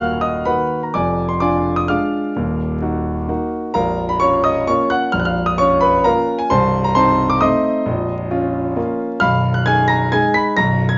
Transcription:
grand piano
Already playing: D#1 D#2 A#3 F#4 F5 G#5 F6 F#6 G#6
0.21 D#5 D#6
0.45 D#3 A#3 F#4 B4 F#5 B5
0.83 A#5
0.94 F1 F2 D5 G#5 D6
1.29 C6
1.40 D4 F4 D5 G#5 D6
1.76 D#6
1.88 G#3 D4 F4 F5 D6 F6
2.36 D#1 D#2
2.82 D#4 F#4
3.28 A#3 D#4 F#4
3.74 A#0 A#1 A#4 F5 A#5
4.09 B5
4.20 C#4 F4 C#5 C#6
4.44 D#5 D#6
4.67 A#3 C#4 F4 C#5 C#6
4.90 F#5 F#6
5.12 A#0 A#1 F6
5.20 F#6
5.25 F5 F6
5.46 D#6
5.58 C#4 F4 C#5 C#6
5.81 B4 B5
6.04 A#3 C#4 F4 A#4 F5 A#5
6.39 G#5
6.50 C1 C2 C5 A5 C6
6.84 A#5
6.95 C4 D#4 C5 A5 C6
7.30 D6
7.41 A3 C4 D#4 D#5 C6 D#6
7.86 A#0 A#1
8.31 C#4 F4
8.76 A#3 C#4 F4
9.20 B0 B1 F5 B5 F6
9.54 F#6
9.66 D#4 G#4 G#5 G#6
9.88 A#5 A#6
10.12 G#3 D#4 G#4 G#5 G#6
10.34 B5 B6
10.57 B0 B1 A#5 A#6
10.89 G#6

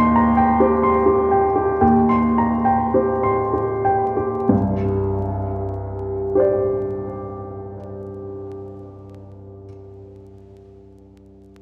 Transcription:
upright piano
Already playing: D#2 G5 C6
0.16 A#5
0.37 G5
0.60 C4 G4
0.83 C6
1.06 G4
1.31 G5
1.56 G4
1.81 D#2 G5
2.09 C6
2.38 A#5
2.65 G5
2.94 C4 G4
3.23 C6
3.53 G4
3.85 G5
4.17 G4
4.49 C2 G2
6.35 G4 C5
6.40 D5

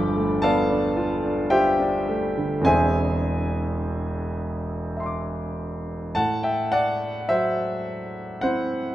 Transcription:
grand piano
Already playing: G1 G2 D3 F3 D5 G5 B5 D6
0.16 A3
0.42 B3 A4 D5 F5 A5
0.70 D4
0.97 F4
1.24 D4
1.50 F4 G4 C5 E5 G5
1.79 D4
2.09 A3
2.38 D3
2.61 E2 E3 C4 G#5
2.65 E1 D4 G#4 C5 E5
4.97 E5 C6
5.03 C6 D6
6.15 A2 F#5 A5
6.43 E5 G5
6.72 D5 F#5
7.29 F#3 C5 E5
8.41 C4 E4 C5 F#5

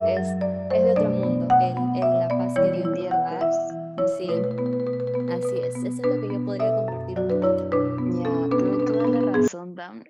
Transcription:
marimba
Already playing: F#2 E3 F#3 D4 E5
0.17 F#3
0.41 F#2 D5
0.70 F#3 C5
0.96 B2 A3 D4 D5
1.23 B3
1.50 B2 F#5
1.77 B3
2.02 B2 E5
2.30 B3 D5
2.56 E3 G3 E4 C#5
2.85 E4
3.11 E3 F#5
3.41 E4 E5
3.70 E3
3.98 E4 C#5
4.29 B2 A3 E4 B4
4.37 B4
4.44 B4
4.51 B4
4.58 B3 B4
4.66 B4
4.73 B4
4.80 B4
4.87 B2 B4
4.93 B4
5.00 B4
5.07 B4
5.14 B3 B4
5.20 B4
5.28 B4
5.36 B4
5.43 B2 B4
5.49 B4
5.56 B4
5.63 B4
5.75 B3
6.04 B2 D4 B4
6.30 B3
6.60 B2 A4 E5
6.88 F#2
7.16 F#3 F#4 D5
7.30 D4 B4
7.42 F#2 E4 C#5
7.72 B2 D4 B4
7.98 B3
8.25 B2 C#4 A4
8.51 B3 D4 B4
8.58 D4 B4
8.66 D4 B4
8.73 D4 B4
8.79 B2 D4 B4
8.87 D4 B4
8.94 B4
9.00 D4 B4
9.05 B3 D4 B4
9.13 D4 B4
9.21 D4 B4
9.34 G#2 B3 G#4

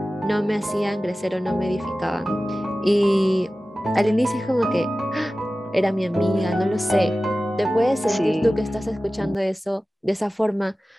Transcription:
felt piano
Already playing: G#2 D#3 C4 D#4 F#4 G#4 C5 D#5 F#5 G#5
0.22 A4 A5
0.63 C6
0.67 C5 D#5
1.46 D#2 G#4 C5 D#5 G#5
1.80 C#6
1.84 C6
1.89 C5
2.26 C3 G#3 D#4 D#5 D#6
2.64 C#5 C#6
3.03 C5 C6
3.76 B5
3.84 A2 A4 C#5 E5 A5
4.25 B4 B5
4.62 A3 B3 C#4 D#5 D#6
4.99 C#5 C#6
5.38 B4 B5
6.14 G#2 E4 G#4 C#5 E5
6.52 F#4 F#5
6.90 G#2 F#4 C5 D#5 F#5
7.24 C5 C6
7.65 F#3 G#3 C4 A4 A5
8.04 G#4 D#5 E5 G#5
8.41 C#2
9.19 D#3 E3 C#4

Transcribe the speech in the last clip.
no me hacían crecer o no me edificaban. Y al inicio es como que. Era mi amiga, no lo sé. Te puedes sentir tú que estás escuchando eso de esa forma,